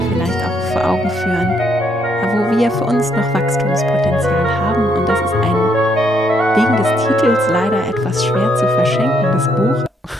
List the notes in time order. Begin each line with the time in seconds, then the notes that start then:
Already playing: E3 B3 E4 G#4 A4
0.05 F#2 G#4
0.12 A#3 B4
0.17 C#4
0.21 C#5
0.25 F#3 A#4 F#5, triangle
0.48 C#5
0.70 D#5
1.04 F5
1.14 F#5
1.41 A#2
1.46 C#4 F5
1.50 F#4
1.55 C#5
1.59 A#2 D#5
1.81 C#5
2.03 A#4
2.37 G#4
2.48 G#4
2.69 C#3 F#4
2.77 C#4
2.81 F4
2.86 C#5
2.91 C#3 G#4 F5
3.13 A#4
3.35 B4
3.68 C#5
3.78 D#5
4.04 F2
4.08 C#4 C#5
4.13 G#4
4.17 F3 C#5
4.22 B4 C#6
4.44 A#4
4.66 G#4
4.99 F#4
5.09 A#4
5.32 A2 G#4
5.38 C#4
5.43 E4
5.48 A4
5.52 A2 A4
5.74 C#5
5.96 D#5
6.29 E5
6.40 F#5
6.65 A2
6.70 C4 E5
6.74 F#4
6.79 A4
6.83 D#5 E6
7.04 C#5
7.26 C5
7.60 A4
7.71 A4
7.92 B2 G#4
8.00 C#4
8.05 F#4
8.10 A4
8.14 B2 A4 D#6
8.35 C#5
8.57 D#5
8.84 C#3
8.89 B3 E5
8.93 E4
8.98 G#4
9.02 C#3 D#5 E6
9.23 C#5
9.29 B2
9.34 B3
9.38 E4
9.42 G#4
9.47 B2 B4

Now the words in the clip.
vielleicht auch vor Augen führen, wo wir für uns noch Wachstumspotenzial haben. Und das ist ein wegen des Titels leider etwas schwer zu verschenkendes Buch,